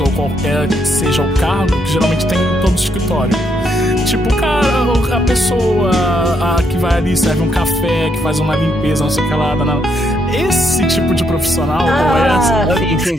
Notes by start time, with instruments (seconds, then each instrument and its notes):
Already playing: ambient pad F#3 A3 F#4, clean electric guitar C#4 F#4
0.05 fingered electric bass F#1, clean electric guitar F#3, kick, closed hi-hat
0.38 fingered electric bass F#1, clean electric guitar F#4, closed hi-hat
0.70 fingered electric bass F#1, clean electric guitar C#4 G#4, snare, closed hi-hat
1.02 fingered electric bass F#1, clean electric guitar F#4 A4, closed hi-hat
1.35 fingered electric bass F#1, kick, closed hi-hat
1.68 fingered electric bass F#1, clean electric guitar C#4, kick, closed hi-hat
1.72 clean electric guitar B4
2.00 fingered electric bass G#1, clean electric guitar G#4 D#5, snare, closed hi-hat
2.33 fingered electric bass F#1, clean electric guitar C#4 C#5, closed hi-hat
2.66 fingered electric bass G#1, clean electric guitar G#2 G#4, ambient pad B3, kick, closed hi-hat
2.99 fingered electric bass G#1, closed hi-hat
3.31 fingered electric bass G#1, clean electric guitar B3 E4, snare, closed hi-hat
3.64 fingered electric bass G#1, clean electric guitar D#4 F#4, closed hi-hat
3.97 fingered electric bass G#1, clean electric guitar G#4, closed hi-hat
4.30 fingered electric bass G#1, clean electric guitar B3 G#4, kick, closed hi-hat
4.62 fingered electric bass B1, clean electric guitar G#4, snare, closed hi-hat
4.94 fingered electric bass E1, clean electric guitar B3, kick, closed hi-hat
5.27 fingered electric bass F#1, clean electric guitar F#3 F#4 A4, ambient pad A3 C#4, kick, closed hi-hat
5.59 fingered electric bass F#1, clean electric guitar F#4, closed hi-hat
5.92 fingered electric bass F#1, clean electric guitar C#4, snare, closed hi-hat
6.25 fingered electric bass F#1, clean electric guitar F#4, closed hi-hat
6.58 fingered electric bass F#1, clean electric guitar A4, kick, closed hi-hat
6.90 fingered electric bass F#1, clean electric guitar C#4, kick, closed hi-hat
7.23 fingered electric bass G#1, clean electric guitar A4, snare, closed hi-hat
7.55 fingered electric bass F#1, clean electric guitar C#4 A4, kick, closed hi-hat
7.88 fingered electric bass G#1, clean electric guitar G#2 G#4 B4, ambient pad G#3 B3 F#4
8.21 fingered electric bass G#1, clean electric guitar D#4
8.53 fingered electric bass G#1, clean electric guitar G#4 C#5
8.85 fingered electric bass G#1, clean electric guitar D#4
9.18 fingered electric bass G#1, clean electric guitar B3 B4
9.50 fingered electric bass G#1, clean electric guitar D#4
9.83 fingered electric bass B1, clean electric guitar B3 G#4
10.17 fingered electric bass F#1, clean electric guitar G#4
10.49 fingered electric bass E1, clean electric guitar E3 F#4 G#4, ambient pad E3 F#4 D#5 G#5
10.82 fingered electric bass E1, clean electric guitar E4
11.14 fingered electric bass E1, clean electric guitar G#4
11.48 fingered electric bass E1
11.79 fingered electric bass E1, clean electric guitar B3 G#4
12.12 fingered electric bass E1, clean electric guitar D#4
12.44 fingered electric bass F#1, clean electric guitar B3
12.77 fingered electric bass G#1, clean electric guitar A4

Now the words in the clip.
ou qualquer que seja o cargo que geralmente tem em todo escritório. Tipo, o cara, a pessoa a, que vai ali, serve um café, que faz uma limpeza, não sei o que lá. Esse tipo de profissional, ou Ah, essa, sim, sim,